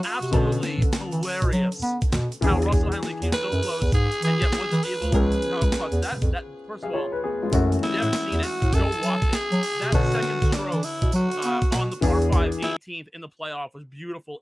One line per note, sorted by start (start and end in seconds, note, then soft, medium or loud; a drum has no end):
0.00 0.28 E3 medium
0.00 0.29 A3 medium
0.00 0.29 C#4 medium
0.00 0.29 F#4 medium
0.00 0.59 F#4 medium
0.00 open hi-hat medium
0.00 shaker soft
0.22 0.31 C3 medium
0.22 closed hi-hat medium
0.22 shaker medium
0.31 0.57 B2 loud
0.31 2.38 D3 medium
0.31 2.38 B3 medium
0.31 2.39 C#4 medium
0.31 2.39 A4 medium
0.31 kick loud
0.31 closed hi-hat medium
0.31 shaker medium
0.52 closed hi-hat medium
0.52 shaker medium
0.62 snare medium
0.62 closed hi-hat medium
0.62 shaker soft
0.82 0.91 D3 medium
0.82 kick loud
0.82 closed hi-hat medium
0.82 shaker medium
0.92 snare loud
0.92 clap medium
0.92 closed hi-hat medium
0.92 shaker medium
1.11 1.21 E3 medium
1.11 closed hi-hat soft
1.11 shaker medium
1.23 open hi-hat medium
1.23 shaker soft
1.42 1.51 B2 medium
1.42 kick medium
1.42 closed hi-hat medium
1.42 shaker medium
1.52 1.69 F#3 loud
1.52 closed hi-hat medium
1.52 shaker medium
1.72 closed hi-hat medium
1.72 shaker soft
1.82 1.98 B3 medium
1.82 closed hi-hat medium
2.01 kick medium
2.01 closed hi-hat medium
2.01 shaker soft
2.12 2.29 B2 loud
2.12 snare loud
2.12 clap medium
2.12 closed hi-hat medium
2.12 shaker medium
2.32 closed hi-hat soft
2.32 shaker medium
2.41 2.92 E2 loud
2.41 4.78 E3 medium
2.41 4.78 B3 medium
2.41 4.79 D4 medium
2.41 4.79 G#4 medium
2.41 kick loud
2.41 open hi-hat medium
2.41 shaker soft
2.62 closed hi-hat medium
2.62 shaker medium
2.73 kick loud
2.73 closed hi-hat medium
2.73 shaker medium
2.92 closed hi-hat medium
2.92 shaker medium
3.03 snare medium
3.03 closed hi-hat medium
3.03 shaker medium
3.22 3.31 E2 medium
3.22 closed hi-hat medium
3.22 shaker medium
3.32 3.89 B4 loud
3.32 snare loud
3.32 clap medium
3.32 closed hi-hat medium
3.32 shaker medium
3.52 3.61 F#2 medium
3.52 closed hi-hat soft
3.52 shaker soft
3.63 open hi-hat medium
3.63 shaker soft
3.82 3.91 E2 medium
3.82 kick medium
3.82 closed hi-hat medium
3.82 shaker medium
3.92 4.08 G#2 loud
3.92 4.21 G#4 loud
3.92 kick loud
3.92 closed hi-hat medium
3.92 shaker medium
4.12 closed hi-hat medium
4.12 shaker soft
4.22 4.38 E3 loud
4.22 4.85 G#4 loud
4.22 closed hi-hat medium
4.42 kick medium
4.42 closed hi-hat medium
4.42 shaker soft
4.52 snare loud
4.52 clap medium
4.52 closed hi-hat medium
4.52 shaker medium
4.71 4.81 E3 loud
4.71 closed hi-hat soft
4.71 shaker medium
4.83 5.13 B4 loud
4.83 open hi-hat medium
4.83 shaker soft
5.02 5.11 D2 medium
5.02 closed hi-hat medium
5.02 shaker medium
5.11 5.37 C#2 loud
5.11 7.48 F3 medium
5.11 6.59 B3 medium
5.11 6.60 C#4 medium
5.11 6.60 G#4 medium
5.11 6.29 B4 loud
5.11 kick loud
5.11 closed hi-hat medium
5.11 shaker medium
5.32 closed hi-hat soft
5.32 shaker soft
5.42 closed hi-hat medium
5.61 5.71 C#2 medium
5.61 kick loud
5.61 closed hi-hat medium
5.61 shaker medium
5.72 snare loud
5.72 clap medium
5.72 closed hi-hat medium
5.72 shaker medium
5.92 6.01 E2 loud
5.92 closed hi-hat soft
5.92 shaker soft
6.03 open hi-hat medium
6.03 shaker soft
6.22 6.31 F2 medium
6.22 kick medium
6.22 closed hi-hat soft
6.22 shaker medium
6.83 6.93 G#4 medium
6.83 6.92 F5 medium
6.93 7.12 F4 medium
6.93 7.11 C#5 medium
7.12 7.22 B4 medium
7.24 7.42 B3 medium
7.24 7.42 G#4 medium
7.42 7.71 G#3 medium
7.42 7.71 F4 medium
7.51 7.77 F#2 loud
7.51 9.88 E3 medium
7.51 9.89 A3 medium
7.51 9.89 C#4 medium
7.51 9.89 F#4 medium
7.51 kick loud
7.51 closed hi-hat medium
7.51 tambourine medium
7.51 shaker medium
7.72 closed hi-hat medium
7.72 shaker medium
7.83 8.45 E4 loud
7.83 snare medium
7.83 closed hi-hat medium
8.02 8.11 A2 medium
8.02 closed hi-hat medium
8.02 shaker medium
8.13 snare loud
8.13 clap medium
8.13 closed hi-hat medium
8.13 tambourine medium
8.13 shaker medium
8.32 8.41 E2 medium
8.32 closed hi-hat medium
8.32 shaker medium
8.43 8.76 F#4 loud
8.43 open hi-hat medium
8.43 tambourine medium
8.43 shaker soft
8.62 8.71 A2 medium
8.62 kick medium
8.62 closed hi-hat medium
8.62 shaker medium
8.73 8.88 F#2 loud
8.73 9.36 A4 loud
8.73 kick loud
8.73 closed hi-hat medium
8.73 tambourine medium
8.73 shaker medium
8.92 closed hi-hat medium
8.92 shaker soft
9.03 9.19 F#3 medium
9.03 closed hi-hat medium
9.03 tambourine medium
9.22 kick medium
9.22 closed hi-hat soft
9.22 shaker soft
9.33 9.93 G#4 loud
9.33 snare loud
9.33 clap medium
9.33 closed hi-hat medium
9.33 tambourine medium
9.33 shaker medium
9.52 9.61 F#3 loud
9.52 closed hi-hat soft
9.52 shaker medium
9.63 open hi-hat medium
9.63 tambourine medium
9.63 shaker soft
9.82 9.91 C3 medium
9.82 closed hi-hat medium
9.82 shaker medium
9.92 10.17 B2 loud
9.92 11.98 D3 medium
9.92 11.99 B3 medium
9.92 10.55 F#4 loud
9.92 12.00 A4 medium
9.92 11.99 C#5 medium
9.92 kick loud
9.92 closed hi-hat medium
9.92 tambourine medium
9.92 shaker medium
10.12 closed hi-hat medium
10.12 shaker medium
10.23 snare medium
10.23 closed hi-hat medium
10.42 10.51 D3 medium
10.42 kick loud
10.42 closed hi-hat medium
10.42 shaker medium
10.52 10.86 D4 medium
10.52 snare loud
10.52 clap medium
10.52 closed hi-hat medium
10.52 tambourine medium
10.52 shaker medium
10.72 10.81 E3 medium
10.72 closed hi-hat medium
10.72 shaker soft
10.83 11.14 E4 medium
10.83 open hi-hat medium
10.83 tambourine medium
10.83 shaker soft
11.02 11.11 B2 medium
11.02 kick medium
11.02 closed hi-hat soft
11.02 shaker medium
11.12 11.29 F#3 loud
11.12 12.00 F#4 loud
11.12 closed hi-hat medium
11.12 tambourine medium
11.12 shaker medium
11.31 closed hi-hat medium
11.31 shaker soft
11.42 11.59 B3 medium
11.42 closed hi-hat medium
11.42 tambourine medium
11.62 kick medium
11.62 closed hi-hat soft
11.62 shaker soft
11.72 11.89 B2 loud
11.72 snare loud
11.72 clap loud
11.72 closed hi-hat medium
11.72 tambourine loud
11.72 shaker medium
11.92 closed hi-hat soft
11.92 shaker medium
12.01 12.52 E2 loud
12.01 12.77 E3 medium
12.01 12.77 B3 medium
12.01 12.77 D4 medium
12.01 12.77 G#4 medium
12.01 kick loud
12.01 open hi-hat medium
12.01 tambourine medium
12.01 shaker soft
12.22 closed hi-hat medium
12.22 shaker medium
12.32 kick loud
12.32 closed hi-hat medium
12.32 tambourine medium
12.32 shaker medium
12.52 closed hi-hat medium
12.52 shaker soft
12.63 12.77 E4 loud
12.63 snare medium
12.63 closed hi-hat medium